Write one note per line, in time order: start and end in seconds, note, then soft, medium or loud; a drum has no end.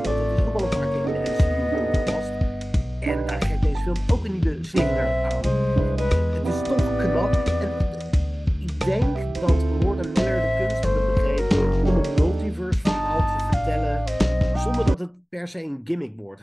0.00 0.66 C4 medium
0.00 0.66 D4 medium
0.00 0.67 F4 medium
0.00 0.67 A4 medium
0.05 0.69 A1 medium
0.05 0.61 A3 medium
0.05 0.62 D5 medium
0.05 ride medium
0.38 kick medium
0.59 1.08 A#3 medium
0.59 1.09 C#5 medium
0.59 ride medium
0.72 1.24 F#1 medium
0.72 cross-stick loud
0.72 hi-hat pedal soft
0.72 ride medium
0.94 cross-stick soft
1.04 3.08 B3 medium
1.04 1.47 C#4 medium
1.04 1.47 D#4 medium
1.04 1.48 G4 soft
1.04 1.49 A4 medium
1.04 3.09 D#5 loud
1.04 cross-stick soft
1.26 muted upright bass stroke soft
1.26 ride medium
1.40 1.91 D#2 loud
1.40 kick loud
1.40 ride medium
1.71 1.98 D4 medium
1.71 1.99 D#4 medium
1.71 1.99 G4 medium
1.71 2.00 A4 medium
1.94 muted upright bass stroke soft
1.94 kick medium
1.94 ride medium
2.07 2.71 G1 medium
2.07 cross-stick loud
2.07 hi-hat pedal soft
2.07 ride medium
2.41 kick medium
2.61 ride medium
2.74 3.38 B1 medium
2.74 kick medium
2.74 ride medium
3.06 3.33 D4 medium
3.06 3.33 D#4 medium
3.06 3.34 G4 medium
3.06 3.34 B4 medium
3.06 3.27 D#5 medium
3.28 3.41 F5 medium
3.28 ride medium
3.42 4.06 G1 medium
3.42 3.73 G5 medium
3.42 cross-stick loud
3.42 hi-hat pedal soft
3.42 ride medium
3.63 kick medium
3.63 cross-stick soft
3.75 4.07 A5 medium
3.75 cross-stick soft
3.96 ride medium
4.09 4.61 E2 loud
4.09 kick loud
4.09 ride medium
4.43 kick medium
4.64 muted upright bass stroke soft
4.64 ride medium
4.74 5.41 B1 medium
4.74 5.01 C4 medium
4.74 5.40 C4 medium
4.74 5.02 D4 medium
4.74 5.02 G#4 medium
4.74 5.03 B4 medium
4.74 5.41 E5 loud
4.74 cross-stick loud
4.74 hi-hat pedal medium
4.74 ride medium
5.31 ride medium
5.44 6.08 C2 medium
5.44 5.94 G#3 medium
5.44 5.95 C5 medium
5.44 ride medium
5.76 6.02 D4 medium
5.76 6.03 E4 medium
5.76 6.04 G#4 medium
5.76 6.04 B4 medium
5.76 kick medium
5.98 6.41 G#3 medium
5.98 6.42 B4 medium
5.98 ride medium
6.11 6.63 E2 loud
6.11 cross-stick loud
6.11 hi-hat pedal soft
6.11 ride medium
6.33 cross-stick soft
6.43 6.75 C3 medium
6.43 8.43 B3 medium
6.43 6.76 E4 medium
6.43 6.77 G4 medium
6.43 6.78 B4 medium
6.43 8.43 D5 medium
6.43 cross-stick soft
6.65 muted upright bass stroke soft
6.65 ride medium
6.77 7.31 A1 medium
6.77 7.74 C3 medium
6.77 7.74 E4 medium
6.77 7.75 G4 medium
6.77 7.75 B4 medium
6.77 kick loud
6.77 ride medium
7.00 cross-stick soft
7.33 muted upright bass stroke soft
7.33 kick medium
7.33 ride medium
7.46 8.10 E2 medium
7.46 cross-stick loud
7.46 hi-hat pedal soft
7.46 ride medium
7.80 kick medium
8.01 ride medium
8.13 8.78 D2 medium
8.13 kick medium
8.13 ride medium
8.47 kick medium
8.68 cross-stick soft
8.68 ride medium
8.81 9.33 C2 medium
8.81 9.01 C5 soft
8.81 9.01 A5 medium
8.81 cross-stick loud
8.81 hi-hat pedal soft
8.81 ride medium
9.02 9.14 B4 medium
9.02 9.14 G5 medium
9.02 kick medium
9.02 cross-stick soft
9.15 9.35 G4 medium
9.15 9.35 E5 medium
9.15 cross-stick soft
9.35 9.46 E4 soft
9.35 9.67 C5 medium
9.35 muted upright bass stroke soft
9.35 ride medium
9.46 10.00 D2 medium
9.46 10.43 C4 medium
9.46 10.44 E4 medium
9.46 10.45 F4 medium
9.46 10.45 A4 medium
9.46 kick loud
9.46 ride medium
9.82 kick medium
10.03 muted upright bass stroke soft
10.03 ride medium
10.15 10.80 A1 medium
10.15 10.85 C4 medium
10.15 10.86 E5 loud
10.15 snare medium
10.15 hi-hat pedal soft
10.15 ride medium
10.70 ride medium
10.83 11.47 G1 medium
10.83 11.39 A3 medium
10.83 11.40 C5 medium
10.83 ride medium
11.17 kick medium
11.38 11.84 F#3 medium
11.38 11.85 A#4 medium
11.38 ride medium
11.51 12.03 F#1 loud
11.51 snare loud
11.51 hi-hat pedal soft
11.51 ride medium
11.72 snare soft
11.82 12.16 A#3 medium
11.82 12.15 D4 medium
11.82 12.16 D#4 medium
11.82 12.17 G4 medium
11.82 12.18 A4 medium
11.82 12.17 C#5 medium
11.82 snare soft
12.04 muted upright bass stroke soft
12.04 ride medium
12.16 12.70 D#2 medium
12.16 12.43 D4 medium
12.16 12.44 D#4 medium
12.16 12.44 G4 medium
12.16 12.45 A4 medium
12.16 kick loud
12.16 ride medium
12.72 muted upright bass stroke soft
12.72 kick medium
12.72 ride medium
12.85 13.49 G1 medium
12.85 13.54 D#4 medium
12.85 13.55 A5 loud
12.85 snare loud
12.85 hi-hat pedal soft
12.85 ride medium
13.19 kick medium
13.40 ride medium
13.52 14.17 A1 medium
13.52 14.09 D4 medium
13.52 14.10 F5 medium
13.52 kick medium
13.52 ride medium
14.07 14.56 C4 medium
14.07 14.58 D#5 medium
14.07 ride medium
14.20 14.84 B1 medium
14.20 snare loud
14.20 hi-hat pedal soft
14.20 ride medium
14.41 kick medium
14.41 snare soft
14.54 14.88 D#4 medium
14.54 14.89 G5 medium
14.54 snare soft
14.74 ride medium
14.86 14.95 E2 medium
14.86 14.95 C4 medium
14.86 14.95 D4 medium
14.86 14.95 G#4 medium
14.86 14.95 B4 medium
14.86 kick loud
14.86 ride medium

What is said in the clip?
Want dat is ook al een paar keer in de MCU toegepast. En daar geeft deze film ook een nieuwe slinger aan. Het is toch knap. En eh, ik denk dat Lord en Miller de kunst hebben begrepen om een multiverse verhaal te vertellen zonder dat het per se een gimmick wordt.